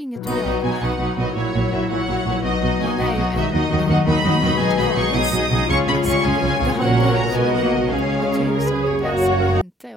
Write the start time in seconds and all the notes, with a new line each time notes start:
0.15 B2 F#3
0.21 D#4 F#4
0.26 B1 B2 F#3 D#4 F#4 B4 D#5, triangle
0.45 B1 B2 F#3 D#4 F#4 B4
0.63 B1 B2 F#3 D#4 F#4 B4 G#5
0.81 B1 B2 F#3 D#4 F#4 B4 F#5
0.99 B1 B2 F#3 D#4 F#4 B4
1.17 B1 A#2 B2 F#3 D#4 F#4 B4 D#5
1.23 F#3
1.27 E4
1.32 F#4 C#5
1.36 A#1 A#2 F#3 E4 C#5
1.53 A#1 A#2 F#3 E4 F#4 C#5
1.72 A#1 A#2 F#3 E4 F#4 C#5 E5
1.90 A#1 A#2 F#3 E4 F#4 C#5 F#5
2.07 A#1 A#2 F#3 E4 F#4 C#5
2.26 A#1 A#2 B2 F#3 E4 F#4 C#5
2.32 F#3
2.36 D#4
2.40 F#4 D#5
2.45 B1 B2 F#3 D#4 D#5
2.63 B1 B2 F#3 D#4 F#4 D#5
2.80 B1 B2 F#3 D#4 F#4 D#5 G#5
2.99 B1 B2 F#3 D#4 F#4 D#5 F#5
3.16 B1 B2 F#3 D#4 F#4 D#5
3.34 B1 B2 D#3 F#3 D#4 F#4 D#5 E5
3.40 F#3
3.44 D#4
3.49 F#4 D#5
3.53 D#2 D#3 F#3 D#4 F#4 D#5
3.70 D#2 D#3 F#3 D#4 F#4 D#5
3.88 D#2 D#3 F#3 D#4 F#4 D#5 F#5
4.07 D#2 D#3 F#3 D#4 F#4 D#5 B5
4.24 D#2 D#3 F#3 D#4 F#4 D#5
4.42 D#2 B2 D#3 F#3 D#4 F#4 D#5
4.47 G#3
4.52 D#4
4.57 B2 F#4 G#4 D#5 G#5
4.61 B1 F#3 D#4
4.78 B1 B2 F#3 D#4 G#4 D#5 B5
4.96 B1 B2 F#3 D#4 G#4 D#5 C#6
5.14 B1 B2 F#3 D#4 G#4 D#5 D#6
5.33 B1 B2 F#3 D#4 G#4 D#5
5.51 B1 B2 C#3 F#3 D#4 G#4 D#5
5.56 G#3
5.60 C#4
5.65 F4
5.69 C#2 C#3 C#4 F4 G#4 C#5 C#6
5.88 C#2 C#3 C#4 F4 G#4 C#5 B5
6.05 C#2 C#3 C#4 F4 G#4 C#5 C#6
6.24 C#2 C#3 C#4 F4 G#4 C#5 G#5
6.42 C#2 C#3 C#4 F4 G#4 C#5
6.60 C#2 A#2 C#3 C#4 F4 G#4 C#5
6.66 A#3
6.70 C#4
6.75 C#4 F#4 A#4 C#5 F#5
6.79 A#1 A#2
7.16 B2 A#5
7.21 A#3
7.26 D#4
7.30 F#4 A#4 D#5
7.35 B1 B2 B3 F#4 G#5
7.53 F#5
7.62 A#3
7.72 C#3 D#5
7.77 G#3
7.82 C#4
7.90 C#2 C#3 G#3 C#4 G#4 C#5 F5
8.47 G#4 A#4
8.66 B4
8.86 F#2 C#5
8.91 A#3
8.95 C#4
9.03 F#1 F#2 A#3 F#4 C#5 D#5 F#5 A#5
9.21 C#5
9.40 A#4
9.56 D#4 F#4